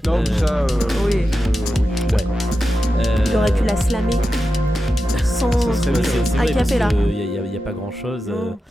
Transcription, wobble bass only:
0.05 0.67 A#1 loud
0.69 1.53 G#1 loud
1.54 2.17 A#1 loud
2.19 3.03 A#1 medium
3.05 3.46 A#1 loud
3.47 4.10 A#1 loud
4.12 4.96 G#1 loud
4.97 5.60 A#1 loud
5.62 6.89 A#1 medium
6.90 7.10 A#1 loud

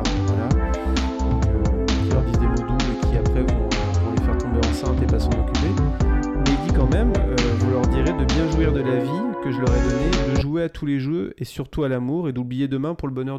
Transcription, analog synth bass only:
0.05 0.15 G1 loud
0.28 0.38 G2 loud
0.51 0.61 C2 loud
0.62 0.72 C2 medium
0.85 0.95 C2 loud
0.97 1.07 C2 loud
1.20 1.30 C2 loud
1.31 1.41 C2 medium
1.54 1.64 C2 loud
1.65 1.75 C2 loud
1.88 1.98 C2 loud
2.11 2.21 C3 loud
2.34 2.44 F1 loud
2.46 2.56 F1 loud
2.68 2.79 F1 loud
2.80 2.90 F1 loud
3.03 3.13 F1 loud
3.14 3.24 F1 loud
3.37 3.47 F1 medium
3.49 3.59 F1 loud
3.71 3.82 F1 loud
3.94 4.04 F2 loud
4.17 4.27 D2 loud
4.29 4.39 D2 loud
4.51 4.62 D2 loud
4.63 4.73 D2 loud
4.86 4.96 D2 loud
4.97 5.07 D2 medium
5.20 5.30 D2 loud
5.32 5.42 D2 loud
5.54 5.65 D2 loud
5.78 5.88 D3 loud
6.00 6.11 G1 loud
6.12 6.22 G1 loud
6.35 6.45 G1 loud
6.46 6.56 G1 loud
6.69 6.79 G1 loud
6.80 6.91 G1 medium
7.03 7.14 G1 loud
7.15 7.25 G1 loud
7.38 7.48 G1 loud
7.61 7.71 G2 medium
7.84 7.94 C2 loud
7.95 8.05 C2 loud
8.18 8.28 C2 loud
8.29 8.40 C2 loud
8.52 8.62 C2 loud
8.64 8.74 C2 loud
9.67 9.77 F#1 loud
9.78 9.88 F#1 loud
10.01 10.11 F#1 loud
10.12 10.23 F#1 loud
10.36 10.41 F#1 loud

